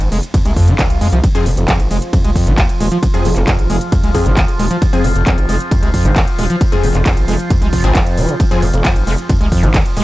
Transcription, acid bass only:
0.12 0.18 G#3 loud
0.34 0.38 F2 loud
0.45 0.51 G#3 medium
0.57 0.69 F2 medium
0.68 0.74 F3 medium
0.79 0.88 D#2 medium
1.01 1.07 G#3 loud
1.12 1.19 F3 medium
1.24 1.27 F2 loud
1.35 1.48 F2 medium
1.46 1.50 D#3 medium
1.57 1.63 F1 medium
1.68 1.78 F2 medium
1.91 1.97 G#3 loud
2.13 2.17 F2 loud
2.24 2.31 G#3 medium
2.36 2.48 F2 medium
2.47 2.53 F3 medium
2.58 2.67 D#2 medium
2.80 2.87 G#3 loud
2.92 2.98 F3 medium
3.03 3.06 F2 loud
3.14 3.27 F2 medium
3.25 3.29 D#3 medium
3.36 3.42 F1 medium
3.47 3.57 F2 medium
3.70 3.76 G#3 loud
3.92 3.96 F2 loud
4.03 4.10 G#3 medium
4.15 4.27 F2 medium
4.26 4.32 F3 medium
4.37 4.46 D#2 medium
4.59 4.66 G#3 loud
4.70 4.77 F3 medium
4.82 4.85 F2 loud
4.93 5.06 F2 medium
5.04 5.08 D#3 medium
5.15 5.21 F1 medium
5.27 5.36 F2 medium
5.49 5.55 G#3 loud
5.71 5.75 F2 loud
5.83 5.89 G#3 medium
5.94 6.06 F2 medium
6.05 6.11 F3 medium
6.16 6.25 D#2 medium
6.39 6.45 G#3 loud
6.50 6.56 F3 medium
6.61 6.65 F2 loud
6.72 6.85 F2 medium
6.83 6.87 D#3 medium
6.95 7.01 F1 medium
7.06 7.15 F2 medium
7.28 7.34 G#3 loud
7.51 7.54 F2 loud
7.62 7.68 G#3 medium
7.73 7.86 F1 medium
7.84 7.97 D#2 medium
7.95 8.19 F2 medium
8.18 8.30 F3 medium
8.29 8.35 C3 medium
8.40 8.44 F2 loud
8.51 8.64 F2 medium
8.62 8.66 D#3 medium
8.74 8.80 F1 medium
8.85 8.94 F2 medium
9.07 9.13 G#3 loud
9.30 9.33 F2 loud
9.41 9.47 G#3 medium
9.52 9.65 F2 medium
9.63 9.69 F3 medium
9.74 9.84 D#2 medium
9.97 10.03 G#3 loud

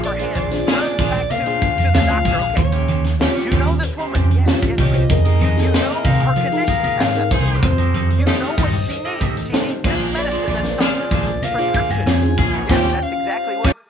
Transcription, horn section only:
0.67 0.77 D4 loud
0.67 0.77 F4 loud
0.67 0.77 G#4 loud
0.98 1.12 D4 medium
0.98 1.12 F4 medium
0.98 1.12 G#4 medium
2.26 2.46 D4 medium
2.26 2.46 F4 medium
2.26 2.46 G#4 loud
3.20 3.30 G3 medium
3.20 3.30 C#4 loud
3.20 3.30 G4 loud
3.52 3.65 G3 medium
3.52 3.65 C#4 medium
3.52 3.65 G4 medium
4.78 4.99 G3 medium
4.78 4.99 C#4 medium
4.78 4.99 G4 loud
5.74 5.84 C4 loud
5.74 5.83 D#4 medium
5.74 5.84 G4 loud
6.05 6.18 C4 medium
6.05 6.18 D#4 medium
6.05 6.18 G4 medium
7.32 7.72 C4 medium
7.32 7.72 D#4 medium
7.32 7.72 G#4 loud
8.26 8.36 C4 loud
8.26 8.36 D#4 loud
8.26 8.36 G4 loud
8.58 8.72 C4 medium
8.58 8.72 D#4 medium
8.58 8.72 G4 medium
9.85 10.05 D4 medium
9.85 10.05 F4 medium
9.85 10.05 G#4 loud
10.80 10.90 D4 loud
10.80 10.90 F4 loud
10.80 10.90 G#4 loud
11.12 11.25 D4 medium
11.12 11.25 F4 medium
11.12 11.25 G#4 medium
12.38 12.65 C#4 medium
12.38 12.65 F4 loud
12.38 12.65 G#4 loud
12.69 12.86 G3 loud
12.69 12.86 C#4 medium
12.69 12.86 G4 loud
13.65 13.73 G3 loud
13.65 13.73 C#4 loud
13.65 13.73 G4 loud

